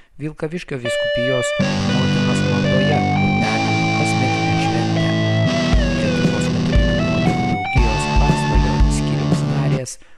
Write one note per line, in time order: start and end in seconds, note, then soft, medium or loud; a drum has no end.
0.85 1.62 D5 medium
1.60 3.39 G2 medium
1.60 3.40 D3 medium
1.60 3.42 G3 medium
1.60 3.41 B3 medium
1.60 3.41 D4 medium
1.60 3.44 G4 medium
1.60 1.69 C#5 medium
1.89 2.65 B4 medium
2.65 2.92 D5 medium
2.92 3.16 F#5 medium
3.17 3.64 G5 loud
3.41 5.45 A2 medium
3.41 5.46 E3 medium
3.41 5.47 A3 medium
3.41 5.47 C#4 medium
3.45 5.47 E4 medium
3.68 4.92 G5 medium
4.97 5.73 E5 medium
5.46 7.50 E2 medium
5.46 7.51 B2 medium
5.46 7.51 E3 medium
5.46 7.51 G3 medium
5.46 7.52 B3 medium
5.50 7.52 E4 medium
5.73 6.00 C#5 medium
5.73 kick loud
5.73 open hi-hat soft
5.98 6.46 B4 medium
6.24 snare loud
6.24 open hi-hat soft
6.73 7.00 D5 medium
6.73 kick loud
6.73 open hi-hat soft
7.00 7.24 E5 medium
7.26 7.65 F#5 medium
7.26 snare loud
7.26 open hi-hat medium
7.66 7.78 G5 medium
7.76 9.78 D3 medium
7.76 9.78 A3 medium
7.76 9.78 D4 medium
7.76 9.78 F#4 medium
7.76 9.57 A5 medium
7.76 kick loud
7.76 open hi-hat soft
8.16 kick medium
8.29 snare loud
8.29 open hi-hat soft
8.54 kick medium
8.80 kick loud
8.80 open hi-hat soft
9.31 snare loud
9.31 open hi-hat soft
9.71 snare soft